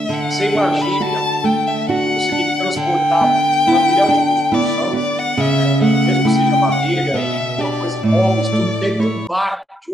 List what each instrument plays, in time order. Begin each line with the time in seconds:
Already playing: nylon-string guitar D4, violin E5
0.09 nylon-string guitar D3
0.13 violin F#5
0.55 nylon-string guitar D4
0.59 violin G5
0.81 violin B5
1.00 nylon-string guitar D4 F#4, violin A5
1.44 nylon-string guitar A3, violin G5
1.67 violin E5
1.88 nylon-string guitar D4 F#4, violin F#5
2.32 nylon-string guitar D4
2.76 nylon-string guitar D3, violin G5
3.21 nylon-string guitar B3
3.67 nylon-string guitar B3 E4
4.08 nylon-string guitar D4
4.52 nylon-string guitar B3 E4, violin D5
4.93 nylon-string guitar B3, violin D5
5.19 violin F#5
5.37 nylon-string guitar C#3, violin E5
5.81 nylon-string guitar A3, violin F#5
6.25 nylon-string guitar A3 E4, violin G5
6.69 nylon-string guitar C#4, violin F#5
7.14 nylon-string guitar B2, violin E5
7.58 nylon-string guitar D4 G4, violin D5
8.03 nylon-string guitar A2, violin D5
8.52 nylon-string guitar A3
8.99 nylon-string guitar A3 E4, violin C#5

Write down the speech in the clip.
Você imagina você tem que transportar material de construção, né, mesmo que seja madeira e alguma coisa, móveis, tudo dentro de um barco de